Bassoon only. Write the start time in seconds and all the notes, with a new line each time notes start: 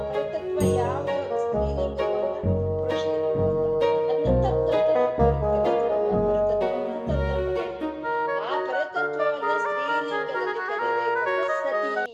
Already playing: G#3
0.61 D#3
0.84 C#3
1.07 C#4
1.30 A#3
1.53 G#3
1.77 F#3
1.99 G#3
2.22 F#3
2.45 D#3
4.27 F3
4.49 D#3
4.72 D#4
4.95 B3
5.19 A#3
5.42 G#3
5.65 A#3
5.89 G#3
6.13 G#3
6.61 F#3
8.04 D#3
8.96 D3
9.88 D#3
10.81 A#2
11.72 G#3